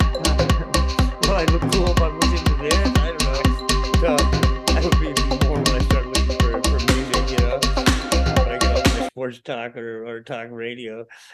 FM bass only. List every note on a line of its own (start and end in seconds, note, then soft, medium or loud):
0.25 0.41 C2 medium
0.74 0.91 C2 medium
1.23 1.40 G1 medium
1.73 1.89 G1 medium
2.22 2.38 C2 loud
2.71 2.87 C2 loud
3.20 3.36 G1 medium
3.69 3.86 G1 medium
4.18 4.35 C2 loud
4.68 4.84 C2 loud
5.17 5.33 G1 medium
5.66 5.82 G1 medium
6.15 6.32 C2 medium
6.64 6.81 C2 loud
7.14 7.30 G1 medium
7.63 7.79 G1 medium
8.12 8.28 C2 loud
8.61 8.77 C2 loud